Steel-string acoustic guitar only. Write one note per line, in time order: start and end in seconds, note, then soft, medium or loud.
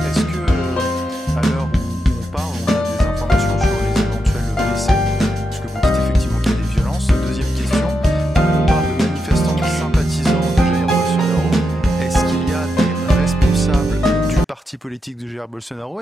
8.35 8.83 D#3 medium
8.35 8.83 F3 medium
8.35 8.83 A#3 medium
8.35 8.82 D#4 loud
8.35 8.81 G4 loud
8.82 9.30 A#3 soft
8.82 9.31 D#4 medium
8.82 9.30 G4 soft
9.30 9.78 F3 medium
9.30 9.78 A#3 medium
9.30 9.78 D#4 medium
9.30 9.77 G4 medium
9.78 10.25 A#3 medium
9.78 10.26 D#4 medium
9.78 10.26 G4 medium
10.26 10.56 F3 medium
10.26 10.58 A#3 medium
10.26 10.58 D#4 medium
10.26 10.58 G4 medium
10.57 10.89 F3 medium
10.57 10.89 G#3 medium
10.57 10.90 C4 medium
10.57 10.90 G#4 medium
10.89 11.36 F2 loud
10.89 11.37 C3 loud
10.89 11.37 F3 loud
10.89 11.37 G#3 loud
10.89 11.36 C4 medium
10.89 11.35 G#4 loud
11.36 11.82 F3 medium
11.36 11.82 G#3 medium
11.36 11.83 C4 medium
11.36 11.84 G#4 medium
11.83 12.31 F3 medium
11.83 12.31 G#3 medium
11.83 12.30 C4 medium
11.83 12.30 G#4 medium
12.31 12.76 F3 medium
12.31 12.77 G#3 soft
12.31 12.78 C4 medium
12.31 12.78 G#4 medium
12.77 13.08 F3 medium
12.77 13.09 G#3 medium
12.77 13.09 C4 medium
12.77 13.10 G#4 medium
13.09 13.41 F3 medium
13.09 13.41 G#3 medium
13.09 13.42 C4 medium
13.09 13.42 G#4 medium
13.41 13.88 G2 medium
13.41 13.89 D3 medium
13.41 13.89 F3 loud
13.41 13.89 B3 medium
13.41 13.88 D4 loud
13.41 13.87 G4 loud
13.88 14.34 F3 soft
13.88 14.35 B3 medium
13.88 14.35 D4 medium
13.88 14.36 G4 medium
14.35 14.44 F3 medium
14.35 14.44 B3 medium
14.35 14.44 D4 medium
14.35 14.44 G4 medium